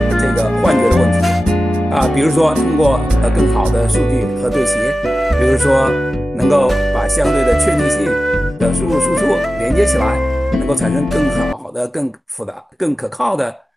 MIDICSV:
0, 0, Header, 1, 6, 480
1, 0, Start_track
1, 0, Tempo, 548948
1, 1764, Time_signature, 4, 2, 24, 8
1, 10079, End_track
2, 0, Start_track
2, 0, Title_t, "Flute"
2, 0, Program_c, 0, 73
2, 0, Note_on_c, 0, 74, 74
2, 102, Note_on_c, 0, 65, 67
2, 115, Note_off_c, 0, 74, 0
2, 356, Note_on_c, 0, 68, 71
2, 370, Note_off_c, 0, 65, 0
2, 578, Note_off_c, 0, 68, 0
2, 583, Note_on_c, 0, 72, 98
2, 847, Note_on_c, 0, 74, 80
2, 860, Note_off_c, 0, 72, 0
2, 1063, Note_off_c, 0, 74, 0
2, 1068, Note_on_c, 0, 77, 106
2, 1205, Note_off_c, 0, 77, 0
2, 3951, Note_on_c, 0, 74, 91
2, 4421, Note_on_c, 0, 76, 83
2, 4435, Note_off_c, 0, 74, 0
2, 4660, Note_on_c, 0, 74, 86
2, 4673, Note_off_c, 0, 76, 0
2, 4887, Note_off_c, 0, 74, 0
2, 4892, Note_on_c, 0, 71, 68
2, 5334, Note_off_c, 0, 71, 0
2, 5853, Note_on_c, 0, 74, 87
2, 6295, Note_off_c, 0, 74, 0
2, 6330, Note_on_c, 0, 76, 95
2, 6811, Note_on_c, 0, 74, 82
2, 6824, Note_off_c, 0, 76, 0
2, 7052, Note_on_c, 0, 71, 72
2, 7065, Note_off_c, 0, 74, 0
2, 7408, Note_off_c, 0, 71, 0
2, 7782, Note_on_c, 0, 72, 81
2, 8023, Note_on_c, 0, 74, 90
2, 8037, Note_off_c, 0, 72, 0
2, 8257, Note_on_c, 0, 76, 93
2, 8270, Note_off_c, 0, 74, 0
2, 8504, Note_on_c, 0, 74, 88
2, 8517, Note_off_c, 0, 76, 0
2, 8757, Note_on_c, 0, 72, 77
2, 8770, Note_off_c, 0, 74, 0
2, 9221, Note_off_c, 0, 72, 0
2, 9714, Note_on_c, 0, 74, 82
2, 10079, Note_off_c, 0, 74, 0
2, 10079, End_track
3, 0, Start_track
3, 0, Title_t, "String section"
3, 0, Program_c, 1, 48
3, 0, Note_on_c, 1, 58, 71
3, 0, Note_on_c, 1, 68, 67
3, 0, Note_on_c, 1, 74, 73
3, 1729, Note_off_c, 1, 68, 0
3, 1731, Note_off_c, 1, 58, 0
3, 1752, Note_on_c, 1, 66, 73
3, 1758, Note_on_c, 1, 60, 78
3, 3645, Note_off_c, 1, 74, 0
3, 3657, Note_off_c, 1, 66, 0
3, 3661, Note_off_c, 1, 60, 0
3, 10079, End_track
4, 0, Start_track
4, 0, Title_t, "Nylon-string guitar"
4, 0, Program_c, 2, 24
4, 0, Note_on_c, 2, 46, 57
4, 0, Note_on_c, 2, 56, 62
4, 0, Note_on_c, 2, 62, 58
4, 0, Note_on_c, 2, 65, 65
4, 525, Note_off_c, 2, 56, 0
4, 529, Note_off_c, 2, 62, 0
4, 531, Note_off_c, 2, 65, 0
4, 566, Note_on_c, 2, 56, 59
4, 569, Note_on_c, 2, 62, 65
4, 575, Note_on_c, 2, 65, 76
4, 779, Note_off_c, 2, 46, 0
4, 811, Note_on_c, 2, 53, 56
4, 1246, Note_off_c, 2, 56, 0
4, 1248, Note_off_c, 2, 62, 0
4, 1251, Note_off_c, 2, 65, 0
4, 1277, Note_on_c, 2, 56, 66
4, 1283, Note_on_c, 2, 62, 63
4, 1290, Note_on_c, 2, 65, 69
4, 1722, Note_off_c, 2, 56, 0
4, 1726, Note_off_c, 2, 62, 0
4, 1727, Note_off_c, 2, 65, 0
4, 1743, Note_off_c, 2, 53, 0
4, 1766, Note_on_c, 2, 50, 60
4, 1766, Note_on_c, 2, 57, 54
4, 1769, Note_on_c, 2, 60, 65
4, 1774, Note_on_c, 2, 66, 66
4, 2074, Note_off_c, 2, 57, 0
4, 2075, Note_off_c, 2, 60, 0
4, 2078, Note_off_c, 2, 66, 0
4, 2233, Note_on_c, 2, 57, 61
4, 2236, Note_on_c, 2, 60, 58
4, 2240, Note_on_c, 2, 66, 61
4, 2701, Note_off_c, 2, 50, 0
4, 2712, Note_on_c, 2, 45, 60
4, 2919, Note_off_c, 2, 57, 0
4, 2920, Note_off_c, 2, 60, 0
4, 2923, Note_off_c, 2, 66, 0
4, 2958, Note_on_c, 2, 57, 71
4, 2958, Note_on_c, 2, 60, 63
4, 2964, Note_on_c, 2, 66, 72
4, 3401, Note_off_c, 2, 60, 0
4, 3402, Note_off_c, 2, 57, 0
4, 3405, Note_off_c, 2, 66, 0
4, 3440, Note_on_c, 2, 62, 66
4, 3446, Note_on_c, 2, 66, 66
4, 3450, Note_on_c, 2, 71, 71
4, 3653, Note_off_c, 2, 45, 0
4, 3687, Note_on_c, 2, 55, 46
4, 4142, Note_off_c, 2, 62, 0
4, 4145, Note_off_c, 2, 66, 0
4, 4146, Note_off_c, 2, 71, 0
4, 4398, Note_on_c, 2, 62, 50
4, 4403, Note_on_c, 2, 66, 50
4, 4410, Note_on_c, 2, 71, 64
4, 4621, Note_off_c, 2, 55, 0
4, 4641, Note_on_c, 2, 50, 51
4, 5082, Note_off_c, 2, 62, 0
4, 5084, Note_off_c, 2, 66, 0
4, 5088, Note_off_c, 2, 71, 0
4, 5127, Note_on_c, 2, 62, 52
4, 5130, Note_on_c, 2, 66, 52
4, 5135, Note_on_c, 2, 71, 55
4, 5567, Note_off_c, 2, 62, 0
4, 5568, Note_off_c, 2, 66, 0
4, 5571, Note_off_c, 2, 71, 0
4, 5578, Note_off_c, 2, 50, 0
4, 5606, Note_on_c, 2, 55, 50
4, 5612, Note_on_c, 2, 62, 50
4, 5613, Note_on_c, 2, 71, 57
4, 5614, Note_on_c, 2, 66, 57
4, 6289, Note_off_c, 2, 62, 0
4, 6289, Note_off_c, 2, 66, 0
4, 6290, Note_off_c, 2, 71, 0
4, 6331, Note_on_c, 2, 62, 50
4, 6333, Note_on_c, 2, 66, 55
4, 6336, Note_on_c, 2, 71, 64
4, 6542, Note_off_c, 2, 55, 0
4, 6575, Note_on_c, 2, 50, 51
4, 6770, Note_off_c, 2, 62, 0
4, 6770, Note_off_c, 2, 66, 0
4, 6771, Note_off_c, 2, 71, 0
4, 6808, Note_on_c, 2, 62, 50
4, 6813, Note_on_c, 2, 66, 51
4, 6817, Note_on_c, 2, 71, 61
4, 7488, Note_off_c, 2, 62, 0
4, 7491, Note_off_c, 2, 66, 0
4, 7492, Note_off_c, 2, 71, 0
4, 7506, Note_off_c, 2, 50, 0
4, 7521, Note_on_c, 2, 53, 47
4, 7522, Note_on_c, 2, 57, 54
4, 7528, Note_on_c, 2, 60, 51
4, 7528, Note_on_c, 2, 64, 51
4, 7964, Note_off_c, 2, 57, 0
4, 7967, Note_off_c, 2, 64, 0
4, 7968, Note_off_c, 2, 60, 0
4, 8007, Note_on_c, 2, 57, 54
4, 8010, Note_on_c, 2, 60, 54
4, 8015, Note_on_c, 2, 64, 53
4, 8459, Note_off_c, 2, 53, 0
4, 8479, Note_on_c, 2, 48, 50
4, 8688, Note_off_c, 2, 57, 0
4, 8690, Note_off_c, 2, 60, 0
4, 8691, Note_off_c, 2, 64, 0
4, 8722, Note_on_c, 2, 57, 46
4, 8730, Note_on_c, 2, 60, 56
4, 8734, Note_on_c, 2, 64, 58
4, 9166, Note_off_c, 2, 57, 0
4, 9170, Note_off_c, 2, 60, 0
4, 9170, Note_off_c, 2, 64, 0
4, 9205, Note_on_c, 2, 57, 59
4, 9210, Note_on_c, 2, 60, 60
4, 9213, Note_on_c, 2, 64, 68
4, 9407, Note_off_c, 2, 57, 0
4, 9410, Note_off_c, 2, 60, 0
4, 9411, Note_off_c, 2, 64, 0
4, 9419, Note_off_c, 2, 48, 0
4, 9449, Note_on_c, 2, 53, 47
4, 9449, Note_on_c, 2, 57, 53
4, 9453, Note_on_c, 2, 60, 51
4, 9453, Note_on_c, 2, 64, 56
4, 9890, Note_off_c, 2, 57, 0
4, 9891, Note_off_c, 2, 60, 0
4, 9892, Note_off_c, 2, 64, 0
4, 9925, Note_on_c, 2, 57, 51
4, 9931, Note_on_c, 2, 60, 51
4, 9936, Note_on_c, 2, 64, 59
4, 10079, Note_off_c, 2, 53, 0
4, 10079, Note_off_c, 2, 57, 0
4, 10079, Note_off_c, 2, 60, 0
4, 10079, Note_off_c, 2, 64, 0
4, 10079, End_track
5, 0, Start_track
5, 0, Title_t, "Upright bass"
5, 0, Program_c, 3, 32
5, 0, Note_on_c, 3, 34, 98
5, 525, Note_off_c, 3, 34, 0
5, 559, Note_on_c, 3, 41, 77
5, 785, Note_off_c, 3, 41, 0
5, 795, Note_on_c, 3, 41, 110
5, 1246, Note_off_c, 3, 41, 0
5, 1278, Note_on_c, 3, 41, 93
5, 1727, Note_off_c, 3, 41, 0
5, 1752, Note_on_c, 3, 38, 94
5, 2442, Note_off_c, 3, 38, 0
5, 2479, Note_on_c, 3, 33, 75
5, 2704, Note_off_c, 3, 33, 0
5, 2714, Note_on_c, 3, 33, 120
5, 3165, Note_off_c, 3, 33, 0
5, 3197, Note_on_c, 3, 33, 101
5, 3646, Note_off_c, 3, 33, 0
5, 3680, Note_on_c, 3, 31, 85
5, 3905, Note_off_c, 3, 31, 0
5, 3922, Note_on_c, 3, 31, 69
5, 4607, Note_off_c, 3, 31, 0
5, 4636, Note_on_c, 3, 38, 86
5, 5325, Note_off_c, 3, 38, 0
5, 5361, Note_on_c, 3, 31, 87
5, 5474, Note_off_c, 3, 31, 0
5, 5598, Note_on_c, 3, 31, 90
5, 5824, Note_off_c, 3, 31, 0
5, 5847, Note_on_c, 3, 31, 75
5, 6530, Note_off_c, 3, 31, 0
5, 6567, Note_on_c, 3, 38, 86
5, 7251, Note_off_c, 3, 38, 0
5, 7287, Note_on_c, 3, 30, 89
5, 7397, Note_off_c, 3, 30, 0
5, 7536, Note_on_c, 3, 29, 89
5, 7754, Note_off_c, 3, 29, 0
5, 7765, Note_on_c, 3, 29, 73
5, 8450, Note_off_c, 3, 29, 0
5, 8485, Note_on_c, 3, 36, 88
5, 9171, Note_off_c, 3, 36, 0
5, 9200, Note_on_c, 3, 29, 88
5, 9314, Note_off_c, 3, 29, 0
5, 9438, Note_on_c, 3, 29, 86
5, 9665, Note_off_c, 3, 29, 0
5, 9683, Note_on_c, 3, 29, 75
5, 10079, Note_off_c, 3, 29, 0
5, 10079, End_track
6, 0, Start_track
6, 0, Title_t, "Drums"
6, 88, Note_on_c, 9, 82, 30
6, 176, Note_off_c, 9, 82, 0
6, 328, Note_on_c, 9, 82, 65
6, 416, Note_off_c, 9, 82, 0
6, 562, Note_on_c, 9, 82, 30
6, 650, Note_off_c, 9, 82, 0
6, 801, Note_on_c, 9, 82, 65
6, 888, Note_off_c, 9, 82, 0
6, 1041, Note_on_c, 9, 82, 28
6, 1129, Note_off_c, 9, 82, 0
6, 1284, Note_on_c, 9, 82, 61
6, 1371, Note_off_c, 9, 82, 0
6, 1518, Note_on_c, 9, 82, 30
6, 1606, Note_off_c, 9, 82, 0
6, 1763, Note_on_c, 9, 82, 68
6, 1851, Note_off_c, 9, 82, 0
6, 2003, Note_on_c, 9, 82, 30
6, 2090, Note_off_c, 9, 82, 0
6, 2240, Note_on_c, 9, 82, 68
6, 2327, Note_off_c, 9, 82, 0
6, 2476, Note_on_c, 9, 82, 29
6, 2564, Note_off_c, 9, 82, 0
6, 2715, Note_on_c, 9, 82, 70
6, 2802, Note_off_c, 9, 82, 0
6, 2960, Note_on_c, 9, 82, 29
6, 3048, Note_off_c, 9, 82, 0
6, 3197, Note_on_c, 9, 82, 59
6, 3284, Note_off_c, 9, 82, 0
6, 3434, Note_on_c, 9, 82, 26
6, 3522, Note_off_c, 9, 82, 0
6, 10079, End_track
0, 0, End_of_file